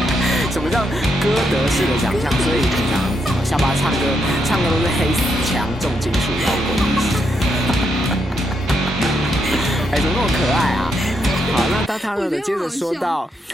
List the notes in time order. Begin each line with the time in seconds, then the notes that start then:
0.07 B0 B1 F#2 B2, kick, crash
0.40 B0 B1 F#2, ride
0.72 B0 B1 F#2, ride
1.03 F#1 F#2 C#3 F#3, kick, ride
1.35 D1 D2 A2 D3, snare, ride
1.68 C#1 C#2 G#2 C#3, kick, ride
1.99 B0 B1 F#2, ride
2.30 B0 B1 F#2 B2, kick, ride
2.61 B0 B1 F#2 B2, kick, ride
2.94 B0 B1 F#2, ride
3.27 B0 B1 F#2, ride
3.58 F#1 F#2 C#3 F#3, kick, ride
3.90 D1 D2 A2 D3, snare
4.22 C#1 C#2 G#2 C#3, high tom
4.54 D1 D2 A2 D3, mid tom
4.70 mid tom
4.86 floor tom
5.02 floor tom
5.18 B0 B1 F#2 B2, kick, crash
5.50 B0 B1 F#2, ride
5.82 B0 B1 F#2, ride
6.13 F#1 F#2 C#3 F#3, kick, ride
6.45 D1 D2 A2 D3, snare, ride
6.77 C#1 C#2 G#2 C#3, kick, ride
7.09 B0 B1 F#2, ride
7.40 B0 B1 F#2 B2, kick, ride
7.73 B0 B1 F#2 B2, kick, ride
8.05 B0 B1 F#2, ride
8.37 B0 B1 F#2, ride
8.69 F#1 F#2 C#3 F#3, kick, ride
9.00 D1 D2 A2 D3, snare, ride
9.32 C#1 C#2 G#2 C#3, kick, ride
9.64 B0 B1 F#2, ride
9.96 B0 B1 F#2 B2, kick, ride
10.28 B0 B1 F#2 B2, kick, crash
10.60 B0 B1 F#2, ride
10.92 B0 B1 F#2, ride
11.23 F#1 F#2 C#3 F#3, kick, ride
11.54 D1 D2 A2 D3, snare, ride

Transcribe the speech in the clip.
什么叫歌德式的长相？所以平常什么下巴唱歌，唱歌都是黑死腔、重金属摇滚，是不是？哎、怎么那么可爱啊？好，那当他呢我觉得接着说到，